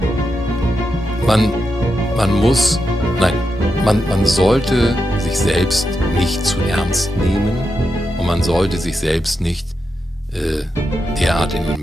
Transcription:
Already playing: felt piano A4 A5
0.02 double bass section A#1, sub bass A#1, tuba A#1, cello section A#2, analog synth pad A#3 C#4 F4 C#5, french horn section C#4 F4, viola section F4, violin section A#4 C#5, taiko
0.17 cello section A#2, violin section F4, viola section F4, taiko mid
0.47 cello section A#2, violin section F4, viola section F4, taiko mid
0.61 double bass section A#1, tuba A#1, cello section A#2, viola section F4, violin section A#4, taiko
0.77 cello section A#2, violin section F4, viola section F4
0.93 taiko mid
1.06 cello section A#2, violin section F4, viola section F4
1.22 double bass section A#1, tuba A#1, cello section A#2, viola section F4, violin section A#4, taiko
1.37 cello section A#2, violin section F4, viola section F4
1.52 double bass section A#1, tuba A#1, cello section A#2, violin section C#4, viola section F4
1.81 double bass section A#1, tuba A#1, cello section A#2, viola section F4, violin section A#4, taiko
1.97 cello section A#2, viola section F4, violin section F4, taiko mid
2.12 felt piano C#5 C#6
2.26 cello section A#2, violin section F4, viola section F4, taiko mid
2.41 double bass section A#1, tuba A#1, cello section A#2, viola section F4, violin section A#4, taiko
2.56 cello section A#2, violin section F4, viola section F4
2.72 taiko mid
2.86 cello section A#2, violin section F4, viola section F4
3.00 double bass section A#1, tuba A#1, cello section A#2, viola section F4, violin section A#4, felt piano E5 E6, taiko
3.16 cello section A#2, violin section F4, viola section F4
3.30 double bass section A#1, tuba A#1, cello section A#2, violin section C#4, viola section F4
3.60 double bass section G1, sub bass G1, tuba G1, cello section G2, french horn section B3 G4, analog synth pad B3 D4 G4 B4, viola section G4, violin section B4 D5, taiko
3.76 cello section G2, violin section G4, viola section G4, taiko mid
4.05 cello section G2, violin section G4, viola section G4, taiko mid
4.20 double bass section G1, tuba G1, cello section G2, viola section G4, violin section B4, taiko
4.36 cello section G2, viola section G4, violin section G4
4.51 taiko mid
4.66 cello section G2, viola section G4, violin section G4
4.80 double bass section G1, tuba G1, cello section G2, viola section G4, violin section B4, taiko
4.96 cello section G2, viola section G4, violin section G4
5.10 double bass section G1, tuba G1, cello section G2, violin section D4, viola section G4
5.39 double bass section G1, tuba G1, cello section G2, viola section G4, violin section B4, taiko
5.55 cello section G2, viola section G4, violin section G4
5.85 cello section G2, viola section G4, violin section G4
6.00 double bass section G1, tuba G1, cello section G2, viola section G4, violin section B4, felt piano A5 A6, taiko
6.15 cello section G2, viola section G4, violin section G4
6.44 cello section G2, viola section G4, violin section G4
6.59 tuba G1, double bass section G1, cello section G2, viola section G4, violin section B4, taiko
6.74 cello section G2, violin section G4, viola section G4
6.89 tuba G1, double bass section G1, cello section G2, violin section D4, viola section G4
7.18 double bass section E1, tuba E1, sub bass E1, cello section E2, analog synth pad G#3 B3 E4 B4, french horn section G#3 B3, viola section G#4, violin section B4 E5, taiko
7.35 cello section E2, violin section G#4, viola section G#4
7.63 cello section E2, violin section G#4, viola section G#4
7.78 tuba E1, double bass section E1, cello section E2, viola section G#4, violin section B4, taiko
7.94 cello section E2, violin section G#4, viola section G#4
8.23 cello section E2, violin section G#4, viola section G#4
8.38 double bass section E1, tuba E1, cello section E2, viola section G#4, violin section B4, taiko
8.53 cello section E2, viola section G#4, violin section G#4
8.68 double bass section E1, tuba E1, cello section E2, violin section E4, viola section G#4
10.76 sub bass D1, double bass section D2, cello section D2, tuba D2, analog synth pad A3 F4 A4 D5, viola section A4, violin section D5 F5, taiko, impact
10.91 cello section D2, viola section A4, violin section C5
11.06 double bass section D2, tuba D2, cello section D2, viola section A4, violin section D5
11.20 cello section D2, viola section A4, violin section D5, taiko
11.35 double bass section D2, tuba D2, cello section D2, french horn section A3 F4, viola section A4, violin section C5
11.50 cello section D2, viola section A4, violin section D5
11.64 cello section D2, double bass section D2, tuba D2, viola section A4, violin section D5, felt piano F5 F6

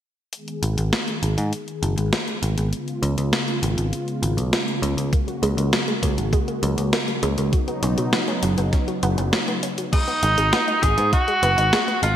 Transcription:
0.32 analog synth pad D#3 G#3 B3 G#4, closed hi-hat
0.48 closed hi-hat
0.63 picked electric bass G#1, closed hi-hat
0.78 picked electric bass G#1, closed hi-hat
0.93 snare, closed hi-hat
1.08 closed hi-hat
1.23 picked electric bass G#1, closed hi-hat
1.38 picked electric bass G#2, closed hi-hat
1.53 closed hi-hat
1.68 closed hi-hat
1.82 picked electric bass F#1, closed hi-hat
1.97 picked electric bass G#1, closed hi-hat
2.13 snare, closed hi-hat
2.28 closed hi-hat
2.43 picked electric bass G#1, closed hi-hat
2.58 picked electric bass G#1, closed hi-hat
2.73 analog synth pad C#3 F4, closed hi-hat
2.88 closed hi-hat
3.02 picked electric bass C#2, closed hi-hat
3.18 picked electric bass C#2, closed hi-hat
3.33 snare, closed hi-hat
3.48 closed hi-hat
3.63 picked electric bass G#1, closed hi-hat
3.77 picked electric bass G#1, closed hi-hat
3.93 closed hi-hat
4.08 closed hi-hat
4.22 picked electric bass G#1, closed hi-hat
4.37 picked electric bass B1, closed hi-hat
4.53 snare, closed hi-hat
4.68 closed hi-hat
4.82 picked electric bass C#2, closed hi-hat
4.97 picked electric bass C#2, closed hi-hat
5.12 analog synth pad A#3 F#4, synth arpeggio sound A#3, kick, closed hi-hat
5.28 synth arpeggio sound F#3, closed hi-hat
5.43 picked electric bass C#2, synth arpeggio sound G#3, closed hi-hat
5.57 picked electric bass C#2, synth arpeggio sound A#3, closed hi-hat
5.73 synth arpeggio sound F#3, snare, closed hi-hat
5.88 synth arpeggio sound G#3, closed hi-hat
6.03 picked electric bass C#2, synth arpeggio sound A#3, kick, closed hi-hat
6.18 picked electric bass G#1, synth arpeggio sound F#3, closed hi-hat
6.33 synth arpeggio sound G#3, kick, closed hi-hat
6.48 synth arpeggio sound A#3, closed hi-hat
6.63 picked electric bass C#2, synth arpeggio sound F#3, closed hi-hat
6.78 picked electric bass C#2, synth arpeggio sound G#3, closed hi-hat
6.93 synth arpeggio sound A#3, snare, closed hi-hat
7.08 synth arpeggio sound F#3, closed hi-hat
7.23 picked electric bass C#2, synth arpeggio sound G#3, closed hi-hat
7.38 picked electric bass C#2, synth arpeggio sound A#3, closed hi-hat
7.53 analog synth pad F#3 B3 D#4, synth arpeggio sound F#3, kick, closed hi-hat
7.68 synth arpeggio sound B3, closed hi-hat
7.83 picked electric bass B1, synth arpeggio sound C#4, closed hi-hat
7.98 picked electric bass B1, synth arpeggio sound F#3, closed hi-hat
8.13 synth arpeggio sound B3, snare, closed hi-hat
8.28 synth arpeggio sound C#4, closed hi-hat
8.43 picked electric bass F#1, synth arpeggio sound F#3, closed hi-hat
8.58 picked electric bass F#1, synth arpeggio sound B3, closed hi-hat
8.73 synth arpeggio sound C#4, kick, snare, closed hi-hat
8.88 synth arpeggio sound F#3, closed hi-hat
9.03 picked electric bass F#1, synth arpeggio sound B3, closed hi-hat
9.18 picked electric bass F#1, synth arpeggio sound C#4, closed hi-hat
9.33 synth arpeggio sound F#3, snare, closed hi-hat
9.48 synth arpeggio sound B3, closed hi-hat
9.63 synth arpeggio sound C#4, closed hi-hat
9.78 synth arpeggio sound F#3, closed hi-hat
9.93 synth arpeggio sound G#3, tenor saxophone D#4, kick, closed hi-hat, crash
10.08 synth arpeggio sound B3, closed hi-hat
10.23 picked electric bass G#1, synth arpeggio sound D#4, closed hi-hat
10.38 picked electric bass G#1, synth arpeggio sound G#3, closed hi-hat
10.53 synth arpeggio sound B3, snare, closed hi-hat
10.68 synth arpeggio sound D#4, closed hi-hat
10.83 picked electric bass G#1, synth arpeggio sound G#3, tenor saxophone G#4, kick, closed hi-hat
10.98 picked electric bass G#2, synth arpeggio sound B3, closed hi-hat
11.13 synth arpeggio sound D#4, tenor saxophone F#4, kick, closed hi-hat
11.28 synth arpeggio sound G#3, closed hi-hat
11.43 picked electric bass F#1, synth arpeggio sound B3, closed hi-hat
11.58 picked electric bass G#1, synth arpeggio sound D#4, closed hi-hat
11.73 synth arpeggio sound G#3, snare, closed hi-hat
11.88 synth arpeggio sound B3, closed hi-hat
12.03 picked electric bass G#1, synth arpeggio sound D#4, tenor saxophone F4, closed hi-hat

